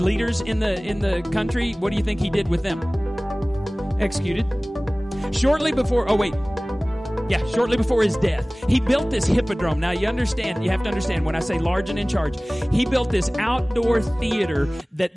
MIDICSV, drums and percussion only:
0, 0, Header, 1, 2, 480
1, 0, Start_track
1, 0, Tempo, 483871
1, 997, Time_signature, 4, 2, 24, 8
1, 14696, End_track
2, 0, Start_track
2, 0, Title_t, "Drums"
2, 36, Note_on_c, 9, 36, 115
2, 37, Note_on_c, 9, 42, 46
2, 135, Note_off_c, 9, 36, 0
2, 136, Note_off_c, 9, 42, 0
2, 276, Note_on_c, 9, 37, 55
2, 276, Note_on_c, 9, 46, 108
2, 375, Note_off_c, 9, 37, 0
2, 375, Note_off_c, 9, 46, 0
2, 396, Note_on_c, 9, 42, 34
2, 496, Note_off_c, 9, 42, 0
2, 516, Note_on_c, 9, 36, 109
2, 516, Note_on_c, 9, 42, 43
2, 616, Note_off_c, 9, 36, 0
2, 616, Note_off_c, 9, 42, 0
2, 637, Note_on_c, 9, 37, 76
2, 637, Note_on_c, 9, 42, 32
2, 736, Note_off_c, 9, 37, 0
2, 736, Note_off_c, 9, 42, 0
2, 756, Note_on_c, 9, 46, 106
2, 856, Note_off_c, 9, 46, 0
2, 877, Note_on_c, 9, 42, 34
2, 976, Note_off_c, 9, 42, 0
2, 996, Note_on_c, 9, 36, 120
2, 997, Note_on_c, 9, 42, 45
2, 1096, Note_off_c, 9, 36, 0
2, 1096, Note_off_c, 9, 42, 0
2, 1117, Note_on_c, 9, 37, 51
2, 1216, Note_off_c, 9, 37, 0
2, 1237, Note_on_c, 9, 46, 102
2, 1336, Note_off_c, 9, 46, 0
2, 1357, Note_on_c, 9, 42, 33
2, 1456, Note_off_c, 9, 42, 0
2, 1476, Note_on_c, 9, 36, 117
2, 1477, Note_on_c, 9, 37, 75
2, 1477, Note_on_c, 9, 42, 43
2, 1576, Note_off_c, 9, 36, 0
2, 1576, Note_off_c, 9, 37, 0
2, 1576, Note_off_c, 9, 42, 0
2, 1597, Note_on_c, 9, 42, 28
2, 1696, Note_off_c, 9, 42, 0
2, 1717, Note_on_c, 9, 46, 105
2, 1816, Note_off_c, 9, 46, 0
2, 1838, Note_on_c, 9, 42, 32
2, 1937, Note_off_c, 9, 42, 0
2, 1956, Note_on_c, 9, 36, 125
2, 1957, Note_on_c, 9, 37, 52
2, 1957, Note_on_c, 9, 42, 43
2, 2056, Note_off_c, 9, 36, 0
2, 2056, Note_off_c, 9, 37, 0
2, 2056, Note_off_c, 9, 42, 0
2, 2196, Note_on_c, 9, 46, 112
2, 2296, Note_off_c, 9, 46, 0
2, 2317, Note_on_c, 9, 37, 73
2, 2317, Note_on_c, 9, 42, 33
2, 2416, Note_off_c, 9, 37, 0
2, 2416, Note_off_c, 9, 42, 0
2, 2437, Note_on_c, 9, 36, 108
2, 2437, Note_on_c, 9, 42, 45
2, 2536, Note_off_c, 9, 36, 0
2, 2536, Note_off_c, 9, 42, 0
2, 2557, Note_on_c, 9, 42, 29
2, 2656, Note_off_c, 9, 42, 0
2, 2677, Note_on_c, 9, 46, 107
2, 2776, Note_off_c, 9, 46, 0
2, 2797, Note_on_c, 9, 37, 49
2, 2797, Note_on_c, 9, 42, 33
2, 2896, Note_off_c, 9, 37, 0
2, 2896, Note_off_c, 9, 42, 0
2, 2917, Note_on_c, 9, 36, 125
2, 2917, Note_on_c, 9, 42, 41
2, 3016, Note_off_c, 9, 36, 0
2, 3016, Note_off_c, 9, 42, 0
2, 3157, Note_on_c, 9, 37, 73
2, 3157, Note_on_c, 9, 46, 109
2, 3256, Note_off_c, 9, 37, 0
2, 3256, Note_off_c, 9, 46, 0
2, 3277, Note_on_c, 9, 42, 32
2, 3377, Note_off_c, 9, 42, 0
2, 3397, Note_on_c, 9, 36, 127
2, 3397, Note_on_c, 9, 42, 42
2, 3496, Note_off_c, 9, 36, 0
2, 3496, Note_off_c, 9, 42, 0
2, 3518, Note_on_c, 9, 42, 28
2, 3617, Note_off_c, 9, 42, 0
2, 3637, Note_on_c, 9, 37, 50
2, 3637, Note_on_c, 9, 46, 105
2, 3736, Note_off_c, 9, 37, 0
2, 3736, Note_off_c, 9, 46, 0
2, 3757, Note_on_c, 9, 42, 31
2, 3857, Note_off_c, 9, 42, 0
2, 3877, Note_on_c, 9, 36, 122
2, 3877, Note_on_c, 9, 42, 43
2, 3976, Note_off_c, 9, 36, 0
2, 3976, Note_off_c, 9, 42, 0
2, 3997, Note_on_c, 9, 37, 71
2, 4096, Note_off_c, 9, 37, 0
2, 4117, Note_on_c, 9, 46, 114
2, 4216, Note_off_c, 9, 46, 0
2, 4237, Note_on_c, 9, 42, 33
2, 4336, Note_off_c, 9, 42, 0
2, 4357, Note_on_c, 9, 36, 114
2, 4357, Note_on_c, 9, 42, 43
2, 4456, Note_off_c, 9, 36, 0
2, 4456, Note_off_c, 9, 42, 0
2, 4477, Note_on_c, 9, 37, 47
2, 4477, Note_on_c, 9, 42, 28
2, 4576, Note_off_c, 9, 37, 0
2, 4576, Note_off_c, 9, 42, 0
2, 4597, Note_on_c, 9, 46, 112
2, 4696, Note_off_c, 9, 46, 0
2, 4717, Note_on_c, 9, 42, 30
2, 4817, Note_off_c, 9, 42, 0
2, 4837, Note_on_c, 9, 36, 122
2, 4837, Note_on_c, 9, 37, 71
2, 4837, Note_on_c, 9, 42, 39
2, 4936, Note_off_c, 9, 36, 0
2, 4936, Note_off_c, 9, 37, 0
2, 4936, Note_off_c, 9, 42, 0
2, 5077, Note_on_c, 9, 46, 103
2, 5176, Note_off_c, 9, 46, 0
2, 5197, Note_on_c, 9, 42, 32
2, 5296, Note_off_c, 9, 42, 0
2, 5317, Note_on_c, 9, 36, 122
2, 5317, Note_on_c, 9, 37, 51
2, 5317, Note_on_c, 9, 42, 43
2, 5416, Note_off_c, 9, 36, 0
2, 5416, Note_off_c, 9, 37, 0
2, 5416, Note_off_c, 9, 42, 0
2, 5437, Note_on_c, 9, 42, 27
2, 5536, Note_off_c, 9, 42, 0
2, 5556, Note_on_c, 9, 46, 107
2, 5656, Note_off_c, 9, 46, 0
2, 5677, Note_on_c, 9, 37, 73
2, 5677, Note_on_c, 9, 42, 29
2, 5776, Note_off_c, 9, 37, 0
2, 5776, Note_off_c, 9, 42, 0
2, 5797, Note_on_c, 9, 36, 127
2, 5797, Note_on_c, 9, 42, 42
2, 5896, Note_off_c, 9, 36, 0
2, 5896, Note_off_c, 9, 42, 0
2, 6037, Note_on_c, 9, 46, 108
2, 6136, Note_off_c, 9, 46, 0
2, 6157, Note_on_c, 9, 37, 47
2, 6157, Note_on_c, 9, 42, 30
2, 6256, Note_off_c, 9, 37, 0
2, 6256, Note_off_c, 9, 42, 0
2, 6276, Note_on_c, 9, 36, 108
2, 6276, Note_on_c, 9, 42, 40
2, 6375, Note_off_c, 9, 42, 0
2, 6376, Note_off_c, 9, 36, 0
2, 6396, Note_on_c, 9, 42, 29
2, 6495, Note_off_c, 9, 42, 0
2, 6516, Note_on_c, 9, 37, 78
2, 6516, Note_on_c, 9, 46, 107
2, 6615, Note_off_c, 9, 37, 0
2, 6615, Note_off_c, 9, 46, 0
2, 6636, Note_on_c, 9, 42, 30
2, 6736, Note_off_c, 9, 42, 0
2, 6756, Note_on_c, 9, 36, 117
2, 6756, Note_on_c, 9, 42, 41
2, 6855, Note_off_c, 9, 36, 0
2, 6855, Note_off_c, 9, 42, 0
2, 6996, Note_on_c, 9, 46, 104
2, 7095, Note_off_c, 9, 46, 0
2, 7116, Note_on_c, 9, 37, 49
2, 7116, Note_on_c, 9, 42, 34
2, 7216, Note_off_c, 9, 37, 0
2, 7216, Note_off_c, 9, 42, 0
2, 7236, Note_on_c, 9, 36, 119
2, 7236, Note_on_c, 9, 42, 41
2, 7335, Note_off_c, 9, 36, 0
2, 7335, Note_off_c, 9, 42, 0
2, 7357, Note_on_c, 9, 42, 28
2, 7456, Note_off_c, 9, 42, 0
2, 7477, Note_on_c, 9, 37, 76
2, 7477, Note_on_c, 9, 46, 98
2, 7576, Note_off_c, 9, 37, 0
2, 7576, Note_off_c, 9, 46, 0
2, 7597, Note_on_c, 9, 42, 30
2, 7696, Note_off_c, 9, 42, 0
2, 7716, Note_on_c, 9, 36, 116
2, 7717, Note_on_c, 9, 42, 43
2, 7815, Note_off_c, 9, 36, 0
2, 7816, Note_off_c, 9, 42, 0
2, 7957, Note_on_c, 9, 37, 52
2, 7957, Note_on_c, 9, 46, 107
2, 8056, Note_off_c, 9, 37, 0
2, 8056, Note_off_c, 9, 46, 0
2, 8077, Note_on_c, 9, 42, 32
2, 8177, Note_off_c, 9, 42, 0
2, 8196, Note_on_c, 9, 36, 112
2, 8197, Note_on_c, 9, 42, 43
2, 8295, Note_off_c, 9, 36, 0
2, 8296, Note_off_c, 9, 42, 0
2, 8317, Note_on_c, 9, 37, 74
2, 8317, Note_on_c, 9, 42, 29
2, 8416, Note_off_c, 9, 37, 0
2, 8416, Note_off_c, 9, 42, 0
2, 8437, Note_on_c, 9, 46, 110
2, 8536, Note_off_c, 9, 46, 0
2, 8557, Note_on_c, 9, 42, 30
2, 8656, Note_off_c, 9, 42, 0
2, 8676, Note_on_c, 9, 36, 107
2, 8677, Note_on_c, 9, 42, 43
2, 8776, Note_off_c, 9, 36, 0
2, 8776, Note_off_c, 9, 42, 0
2, 8797, Note_on_c, 9, 37, 56
2, 8896, Note_off_c, 9, 37, 0
2, 8917, Note_on_c, 9, 46, 98
2, 9016, Note_off_c, 9, 46, 0
2, 9037, Note_on_c, 9, 42, 34
2, 9136, Note_off_c, 9, 42, 0
2, 9157, Note_on_c, 9, 36, 114
2, 9157, Note_on_c, 9, 37, 77
2, 9157, Note_on_c, 9, 42, 44
2, 9256, Note_off_c, 9, 36, 0
2, 9256, Note_off_c, 9, 37, 0
2, 9256, Note_off_c, 9, 42, 0
2, 9277, Note_on_c, 9, 42, 28
2, 9377, Note_off_c, 9, 42, 0
2, 9397, Note_on_c, 9, 46, 96
2, 9496, Note_off_c, 9, 46, 0
2, 9517, Note_on_c, 9, 42, 31
2, 9617, Note_off_c, 9, 42, 0
2, 9637, Note_on_c, 9, 36, 115
2, 9637, Note_on_c, 9, 37, 53
2, 9637, Note_on_c, 9, 42, 43
2, 9736, Note_off_c, 9, 36, 0
2, 9736, Note_off_c, 9, 37, 0
2, 9736, Note_off_c, 9, 42, 0
2, 9877, Note_on_c, 9, 46, 99
2, 9976, Note_off_c, 9, 46, 0
2, 9997, Note_on_c, 9, 37, 77
2, 9997, Note_on_c, 9, 42, 31
2, 10096, Note_off_c, 9, 37, 0
2, 10096, Note_off_c, 9, 42, 0
2, 10117, Note_on_c, 9, 36, 102
2, 10117, Note_on_c, 9, 42, 44
2, 10216, Note_off_c, 9, 36, 0
2, 10216, Note_off_c, 9, 42, 0
2, 10237, Note_on_c, 9, 42, 31
2, 10336, Note_off_c, 9, 42, 0
2, 10357, Note_on_c, 9, 46, 102
2, 10456, Note_off_c, 9, 46, 0
2, 10477, Note_on_c, 9, 37, 53
2, 10477, Note_on_c, 9, 42, 34
2, 10576, Note_off_c, 9, 37, 0
2, 10576, Note_off_c, 9, 42, 0
2, 10597, Note_on_c, 9, 36, 112
2, 10597, Note_on_c, 9, 42, 43
2, 10696, Note_off_c, 9, 36, 0
2, 10696, Note_off_c, 9, 42, 0
2, 10837, Note_on_c, 9, 37, 83
2, 10837, Note_on_c, 9, 46, 95
2, 10936, Note_off_c, 9, 37, 0
2, 10936, Note_off_c, 9, 46, 0
2, 10957, Note_on_c, 9, 42, 32
2, 11056, Note_off_c, 9, 42, 0
2, 11077, Note_on_c, 9, 36, 116
2, 11077, Note_on_c, 9, 42, 46
2, 11176, Note_off_c, 9, 36, 0
2, 11176, Note_off_c, 9, 42, 0
2, 11197, Note_on_c, 9, 42, 30
2, 11296, Note_off_c, 9, 42, 0
2, 11317, Note_on_c, 9, 37, 53
2, 11317, Note_on_c, 9, 46, 99
2, 11416, Note_off_c, 9, 37, 0
2, 11416, Note_off_c, 9, 46, 0
2, 11437, Note_on_c, 9, 42, 34
2, 11537, Note_off_c, 9, 42, 0
2, 11557, Note_on_c, 9, 36, 109
2, 11557, Note_on_c, 9, 42, 45
2, 11656, Note_off_c, 9, 36, 0
2, 11656, Note_off_c, 9, 42, 0
2, 11677, Note_on_c, 9, 37, 77
2, 11776, Note_off_c, 9, 37, 0
2, 11797, Note_on_c, 9, 46, 107
2, 11896, Note_off_c, 9, 46, 0
2, 11917, Note_on_c, 9, 42, 33
2, 12017, Note_off_c, 9, 42, 0
2, 12037, Note_on_c, 9, 36, 103
2, 12037, Note_on_c, 9, 42, 47
2, 12136, Note_off_c, 9, 36, 0
2, 12136, Note_off_c, 9, 42, 0
2, 12157, Note_on_c, 9, 37, 54
2, 12157, Note_on_c, 9, 42, 29
2, 12256, Note_off_c, 9, 37, 0
2, 12256, Note_off_c, 9, 42, 0
2, 12277, Note_on_c, 9, 46, 105
2, 12376, Note_off_c, 9, 46, 0
2, 12397, Note_on_c, 9, 42, 33
2, 12496, Note_off_c, 9, 42, 0
2, 12517, Note_on_c, 9, 36, 108
2, 12517, Note_on_c, 9, 37, 80
2, 12517, Note_on_c, 9, 42, 47
2, 12616, Note_off_c, 9, 36, 0
2, 12616, Note_off_c, 9, 37, 0
2, 12616, Note_off_c, 9, 42, 0
2, 12756, Note_on_c, 9, 46, 99
2, 12856, Note_off_c, 9, 46, 0
2, 12877, Note_on_c, 9, 42, 35
2, 12976, Note_off_c, 9, 42, 0
2, 12996, Note_on_c, 9, 37, 52
2, 12996, Note_on_c, 9, 42, 45
2, 12997, Note_on_c, 9, 36, 114
2, 13095, Note_off_c, 9, 37, 0
2, 13095, Note_off_c, 9, 42, 0
2, 13096, Note_off_c, 9, 36, 0
2, 13117, Note_on_c, 9, 42, 29
2, 13216, Note_off_c, 9, 42, 0
2, 13236, Note_on_c, 9, 46, 98
2, 13336, Note_off_c, 9, 46, 0
2, 13357, Note_on_c, 9, 37, 76
2, 13357, Note_on_c, 9, 42, 35
2, 13456, Note_off_c, 9, 37, 0
2, 13456, Note_off_c, 9, 42, 0
2, 13476, Note_on_c, 9, 42, 47
2, 13477, Note_on_c, 9, 36, 109
2, 13576, Note_off_c, 9, 36, 0
2, 13576, Note_off_c, 9, 42, 0
2, 13597, Note_on_c, 9, 42, 31
2, 13696, Note_off_c, 9, 42, 0
2, 13717, Note_on_c, 9, 46, 103
2, 13816, Note_off_c, 9, 46, 0
2, 13837, Note_on_c, 9, 37, 54
2, 13837, Note_on_c, 9, 42, 36
2, 13936, Note_off_c, 9, 37, 0
2, 13936, Note_off_c, 9, 42, 0
2, 13957, Note_on_c, 9, 36, 110
2, 13957, Note_on_c, 9, 42, 47
2, 14056, Note_off_c, 9, 36, 0
2, 14056, Note_off_c, 9, 42, 0
2, 14077, Note_on_c, 9, 42, 31
2, 14177, Note_off_c, 9, 42, 0
2, 14197, Note_on_c, 9, 37, 79
2, 14197, Note_on_c, 9, 46, 104
2, 14296, Note_off_c, 9, 37, 0
2, 14296, Note_off_c, 9, 46, 0
2, 14317, Note_on_c, 9, 42, 33
2, 14416, Note_off_c, 9, 42, 0
2, 14437, Note_on_c, 9, 36, 113
2, 14437, Note_on_c, 9, 42, 42
2, 14437, Note_on_c, 9, 49, 77
2, 14536, Note_off_c, 9, 36, 0
2, 14536, Note_off_c, 9, 42, 0
2, 14536, Note_off_c, 9, 49, 0
2, 14696, End_track
0, 0, End_of_file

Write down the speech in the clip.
leaders in the in the country. What do you think he did with them? Executed. Shortly before, oh wait, yeah, shortly before his death, he built this hippodrome. Now you understand, you have to understand when I say large and in charge, he built this outdoor theater that